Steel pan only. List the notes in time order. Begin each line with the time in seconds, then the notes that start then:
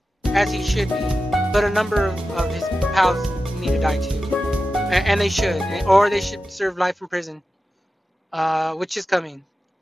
0.91 D#5
1.33 F#5
1.97 E5
2.40 E5
2.62 D#5
2.83 C#5
3.05 B4
4.33 C#5
4.75 F#5
5.39 E5
5.61 G#5
6.03 A#5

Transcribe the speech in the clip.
as he should be, but a number of, of his pals need to die too, and, they should, or they should serve life in prison, uh, which is coming,